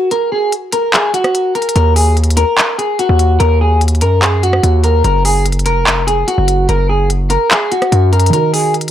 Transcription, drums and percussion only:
0.11 closed hi-hat
0.52 closed hi-hat
0.72 closed hi-hat
0.94 clap, closed hi-hat
1.14 closed hi-hat
1.24 cross-stick, closed hi-hat
1.35 closed hi-hat
1.55 closed hi-hat
1.62 closed hi-hat
1.69 closed hi-hat
1.76 closed hi-hat
1.96 open hi-hat
2.17 closed hi-hat
2.24 closed hi-hat
2.30 closed hi-hat
2.37 closed hi-hat
2.58 clap, closed hi-hat
2.79 closed hi-hat
2.99 closed hi-hat
3.19 closed hi-hat
3.40 closed hi-hat
3.81 closed hi-hat
3.88 closed hi-hat
3.95 closed hi-hat
4.01 closed hi-hat
4.22 clap, closed hi-hat
4.43 closed hi-hat
4.53 cross-stick
4.63 closed hi-hat
4.84 closed hi-hat
5.04 closed hi-hat
5.25 open hi-hat
5.46 closed hi-hat
5.52 closed hi-hat
5.59 closed hi-hat
5.66 closed hi-hat
5.87 clap, closed hi-hat
6.08 closed hi-hat
6.28 closed hi-hat
6.48 closed hi-hat
6.69 closed hi-hat
7.10 closed hi-hat
7.30 closed hi-hat
7.51 clap, closed hi-hat
7.72 closed hi-hat
7.82 cross-stick, closed hi-hat
7.92 closed hi-hat
8.13 closed hi-hat
8.20 closed hi-hat
8.26 closed hi-hat
8.33 closed hi-hat
8.54 open hi-hat
8.74 closed hi-hat
8.81 closed hi-hat

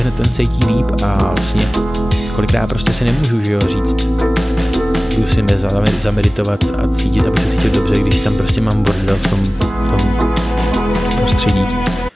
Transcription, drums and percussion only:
0.24 kick, closed hi-hat, maracas
0.44 maracas
0.61 kick, closed hi-hat, maracas
0.98 closed hi-hat, maracas
1.20 kick, maracas
1.36 snare, closed hi-hat, maracas
1.58 snare
1.74 closed hi-hat, maracas
1.94 closed hi-hat, maracas
2.11 kick, open hi-hat, maracas
2.49 kick, closed hi-hat, maracas
2.69 maracas
2.86 snare, closed hi-hat, maracas
3.08 snare
3.24 closed hi-hat, maracas
3.44 maracas
3.61 kick, closed hi-hat, maracas
3.99 closed hi-hat, maracas
4.19 maracas
4.36 snare, closed hi-hat, maracas
4.57 snare
4.73 closed hi-hat, maracas
4.94 snare, maracas
5.11 closed hi-hat, maracas
5.32 kick
5.48 kick, closed hi-hat, maracas
5.69 maracas
5.86 snare, closed hi-hat, maracas
6.23 kick, closed hi-hat, maracas
6.45 maracas
6.61 kick, closed hi-hat, maracas
6.99 closed hi-hat, maracas
7.20 kick, maracas
7.36 snare, closed hi-hat, maracas
7.58 snare
7.74 closed hi-hat, maracas
7.95 closed hi-hat, maracas
8.11 kick, open hi-hat, maracas
8.49 kick, closed hi-hat, maracas
8.70 maracas
8.86 snare, closed hi-hat, maracas
9.08 snare, maracas
9.23 snare, closed hi-hat, maracas
9.44 maracas
9.61 kick, closed hi-hat, maracas
9.99 closed hi-hat, maracas
10.20 maracas
10.36 snare, closed hi-hat, maracas
10.57 snare
10.74 closed hi-hat, maracas
10.95 snare, maracas
11.11 closed hi-hat, maracas
11.32 kick
11.49 kick, closed hi-hat, maracas
11.69 maracas
11.86 snare, closed hi-hat, maracas

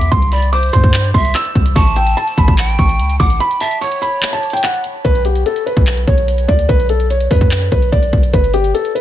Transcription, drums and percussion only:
0.01 closed hi-hat
0.12 kick, closed hi-hat
0.22 closed hi-hat
0.32 closed hi-hat
0.42 closed hi-hat
0.53 closed hi-hat
0.63 closed hi-hat
0.73 kick, closed hi-hat
0.84 kick
0.94 clap, closed hi-hat
1.04 closed hi-hat
1.14 kick, closed hi-hat
1.25 closed hi-hat
1.35 clap, closed hi-hat
1.45 closed hi-hat
1.55 kick, closed hi-hat
1.66 closed hi-hat
1.76 kick, closed hi-hat
1.86 closed hi-hat
1.96 closed hi-hat
2.07 closed hi-hat
2.17 closed hi-hat
2.27 closed hi-hat
2.38 kick, closed hi-hat
2.48 kick
2.58 clap, closed hi-hat
2.69 closed hi-hat
2.79 kick, closed hi-hat
2.89 closed hi-hat
2.99 closed hi-hat
3.09 closed hi-hat
3.20 kick, closed hi-hat
3.30 closed hi-hat
3.40 closed hi-hat
3.51 closed hi-hat
3.60 closed hi-hat
3.71 closed hi-hat
3.82 closed hi-hat
3.92 closed hi-hat
4.03 closed hi-hat
4.23 clap, closed hi-hat
4.33 closed hi-hat
4.43 closed hi-hat
4.50 closed hi-hat
4.57 closed hi-hat
4.64 clap, closed hi-hat
4.74 closed hi-hat
4.84 closed hi-hat
5.05 kick, closed hi-hat
5.15 closed hi-hat
5.25 closed hi-hat
5.35 closed hi-hat
5.46 closed hi-hat
5.56 closed hi-hat
5.67 closed hi-hat
5.77 kick
5.87 clap, closed hi-hat
5.97 closed hi-hat
6.08 kick, closed hi-hat
6.18 closed hi-hat
6.28 closed hi-hat
6.38 closed hi-hat
6.49 kick
6.59 closed hi-hat
6.69 kick, closed hi-hat
6.80 closed hi-hat
6.89 closed hi-hat
7.00 closed hi-hat
7.10 closed hi-hat
7.20 closed hi-hat
7.31 kick, open hi-hat
7.41 kick
7.51 clap, closed hi-hat
7.62 closed hi-hat
7.72 kick, closed hi-hat
7.82 closed hi-hat
7.92 kick, closed hi-hat
8.03 closed hi-hat
8.13 kick
8.23 closed hi-hat
8.33 kick, closed hi-hat
8.44 closed hi-hat
8.53 closed hi-hat
8.64 closed hi-hat
8.75 closed hi-hat
8.85 closed hi-hat
8.96 closed hi-hat

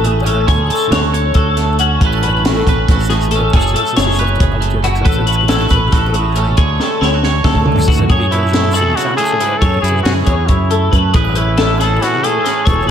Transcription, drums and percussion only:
0.04 closed hi-hat
0.26 closed hi-hat
0.48 kick, closed hi-hat
0.70 closed hi-hat
0.92 snare, closed hi-hat
1.14 closed hi-hat
1.34 kick, closed hi-hat
1.57 snare, closed hi-hat
1.79 closed hi-hat
2.01 kick, closed hi-hat
2.23 closed hi-hat
2.45 snare, closed hi-hat
2.67 kick, closed hi-hat
2.88 kick, snare, closed hi-hat
3.10 snare, closed hi-hat
3.31 closed hi-hat
3.53 kick, closed hi-hat
3.76 closed hi-hat
3.97 snare, closed hi-hat
4.19 closed hi-hat
4.40 kick, closed hi-hat
4.62 closed hi-hat
4.84 closed hi-hat
5.05 kick, closed hi-hat
5.27 closed hi-hat
5.48 snare, closed hi-hat
5.70 kick, closed hi-hat
5.92 kick, snare, closed hi-hat
6.14 closed hi-hat
6.36 closed hi-hat
6.57 kick, closed hi-hat
6.80 snare
7.02 snare
7.23 snare
7.44 kick, snare
7.55 kick
7.66 mid tom
7.76 floor tom
7.88 kick
7.99 floor tom
8.10 kick, closed hi-hat
8.32 closed hi-hat
8.53 snare, closed hi-hat
8.75 closed hi-hat
8.97 snare, closed hi-hat
9.18 closed hi-hat
9.40 closed hi-hat
9.62 kick, closed hi-hat
9.84 closed hi-hat
10.05 snare, closed hi-hat
10.26 kick, closed hi-hat
10.48 kick, closed hi-hat
10.71 closed hi-hat
10.93 kick, closed hi-hat
11.14 kick, closed hi-hat
11.35 closed hi-hat
11.58 snare, closed hi-hat
11.81 snare, closed hi-hat
12.02 snare, closed hi-hat
12.24 closed hi-hat
12.46 snare, closed hi-hat
12.67 kick, closed hi-hat

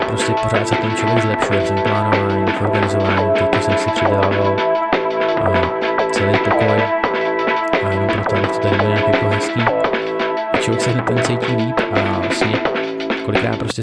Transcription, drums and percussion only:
0.02 kick, closed hi-hat
0.19 snare, closed hi-hat
0.24 closed hi-hat
0.37 closed hi-hat
0.54 kick, snare, closed hi-hat
0.71 snare, closed hi-hat
0.82 snare
0.90 closed hi-hat
0.98 snare
1.07 closed hi-hat, high tom
1.16 snare, high tom
1.24 closed hi-hat
1.34 mid tom
1.42 kick, closed hi-hat
1.51 snare
1.60 closed hi-hat
1.64 closed hi-hat
1.77 closed hi-hat
1.86 snare
1.95 closed hi-hat
2.12 snare, closed hi-hat
2.30 closed hi-hat
2.47 snare, closed hi-hat
2.57 kick
2.73 snare
2.83 kick, closed hi-hat
3.00 closed hi-hat
3.04 closed hi-hat
3.09 snare
3.17 closed hi-hat
3.35 snare, closed hi-hat
3.53 snare, closed hi-hat
3.70 snare, closed hi-hat
3.79 snare
3.88 closed hi-hat
3.96 snare
4.05 closed hi-hat
4.23 kick, closed hi-hat
4.31 snare
4.41 closed hi-hat
4.44 closed hi-hat
4.58 snare, closed hi-hat
4.75 closed hi-hat
4.92 snare, closed hi-hat
5.10 closed hi-hat
5.20 snare
5.28 closed hi-hat
5.37 kick
5.54 snare
5.63 kick, closed hi-hat
5.81 snare, closed hi-hat
5.84 closed hi-hat
5.99 closed hi-hat
6.16 snare, closed hi-hat
6.33 snare, closed hi-hat
6.42 snare
6.51 closed hi-hat
6.59 snare
6.68 closed hi-hat
6.78 snare
6.86 closed hi-hat
7.04 kick, closed hi-hat
7.14 snare
7.21 closed hi-hat
7.25 closed hi-hat
7.39 closed hi-hat
7.47 snare
7.56 closed hi-hat
7.73 snare, closed hi-hat
7.92 closed hi-hat
8.09 snare, closed hi-hat
8.18 kick
8.35 snare
8.44 kick, closed hi-hat
8.62 closed hi-hat
8.67 closed hi-hat
8.72 snare
8.79 closed hi-hat
8.96 snare, closed hi-hat
9.13 snare, closed hi-hat
9.31 snare, closed hi-hat
9.41 snare
9.49 closed hi-hat
9.58 snare
9.67 closed hi-hat
9.84 kick, closed hi-hat
9.93 snare
10.02 closed hi-hat
10.06 closed hi-hat
10.19 snare, closed hi-hat
10.37 closed hi-hat
10.54 snare, closed hi-hat
10.72 closed hi-hat
10.81 snare
10.89 closed hi-hat
10.99 kick
11.17 snare
11.25 kick, closed hi-hat
11.42 snare, closed hi-hat
11.48 closed hi-hat
11.59 closed hi-hat
11.77 kick, snare, closed hi-hat
11.95 snare, closed hi-hat
12.04 snare
12.13 closed hi-hat
12.22 snare
12.30 snare, closed hi-hat
12.41 snare
12.47 closed hi-hat
12.54 snare
12.65 kick, closed hi-hat
12.75 snare
12.83 closed hi-hat
12.87 closed hi-hat
13.00 closed hi-hat
13.10 snare
13.17 closed hi-hat
13.35 snare, closed hi-hat
13.53 closed hi-hat

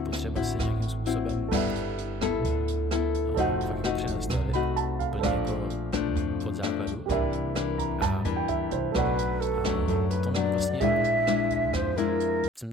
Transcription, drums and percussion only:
0.12 cross-stick, closed hi-hat
0.36 kick, closed hi-hat
0.59 kick, cross-stick, closed hi-hat
0.82 closed hi-hat
1.06 closed hi-hat
1.29 kick, closed hi-hat
1.52 kick, cross-stick, crash
1.76 closed hi-hat
1.98 closed hi-hat
2.21 kick, cross-stick, closed hi-hat
2.45 kick, closed hi-hat
2.68 closed hi-hat
2.91 cross-stick, closed hi-hat
3.14 kick, closed hi-hat
3.37 kick, closed hi-hat
3.61 closed hi-hat
3.84 cross-stick, closed hi-hat
4.07 kick, closed hi-hat
4.30 kick, cross-stick, closed hi-hat
4.53 closed hi-hat
4.76 closed hi-hat
5.00 kick, closed hi-hat
5.23 kick, cross-stick, closed hi-hat
5.47 closed hi-hat
5.70 closed hi-hat
5.93 kick, cross-stick, closed hi-hat
6.16 kick, closed hi-hat
6.40 closed hi-hat
6.63 cross-stick, closed hi-hat
6.86 kick, closed hi-hat
7.09 kick, closed hi-hat
7.33 closed hi-hat
7.56 cross-stick, closed hi-hat
7.79 kick, closed hi-hat
8.02 kick, cross-stick, closed hi-hat
8.25 closed hi-hat
8.48 closed hi-hat
8.71 kick, closed hi-hat
8.95 kick, cross-stick, closed hi-hat
9.18 closed hi-hat
9.42 closed hi-hat
9.64 kick, cross-stick, closed hi-hat
9.88 kick, closed hi-hat
10.11 closed hi-hat
10.34 cross-stick, closed hi-hat
10.58 kick, closed hi-hat
10.81 kick, closed hi-hat
11.04 closed hi-hat
11.27 cross-stick, closed hi-hat
11.50 kick, closed hi-hat
11.73 kick, cross-stick, closed hi-hat
11.97 closed hi-hat
12.20 closed hi-hat
12.43 kick, closed hi-hat

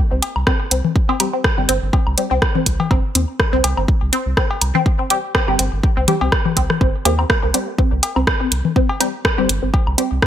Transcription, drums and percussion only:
0.22 closed hi-hat, cowbell
0.36 low woodblock
0.47 kick, cross-stick
0.71 closed hi-hat
0.85 low conga
0.96 kick
1.09 cowbell
1.20 closed hi-hat, low woodblock
1.44 kick, cross-stick
1.69 closed hi-hat
1.93 kick, cowbell
2.07 low woodblock
2.18 closed hi-hat
2.42 kick, cross-stick
2.55 low conga
2.66 kick, closed hi-hat
2.80 cowbell, low conga
2.91 kick, low woodblock
3.15 closed hi-hat
3.40 kick, cross-stick
3.64 closed hi-hat, cowbell
3.77 low woodblock
3.88 kick
4.13 closed hi-hat
4.37 kick, cross-stick
4.51 cowbell
4.62 closed hi-hat, low woodblock
4.75 low conga
4.86 kick
5.10 closed hi-hat
5.35 kick, cross-stick, cowbell
5.48 low woodblock
5.59 closed hi-hat
5.83 kick
6.08 closed hi-hat, low conga
6.21 cowbell
6.32 kick, cross-stick, low woodblock
6.46 low conga
6.57 kick, closed hi-hat
6.70 cross-stick, low conga
6.81 kick
7.05 closed hi-hat, cowbell
7.19 low woodblock
7.30 kick, cross-stick
7.54 closed hi-hat
7.79 kick
8.03 closed hi-hat, cowbell
8.16 low woodblock
8.27 kick, cross-stick
8.52 closed hi-hat
8.65 low conga
8.76 kick
8.89 cowbell
9.01 closed hi-hat, low woodblock
9.25 kick, cross-stick
9.49 closed hi-hat
9.74 kick, cowbell
9.87 low woodblock
9.98 closed hi-hat
10.22 kick, cross-stick

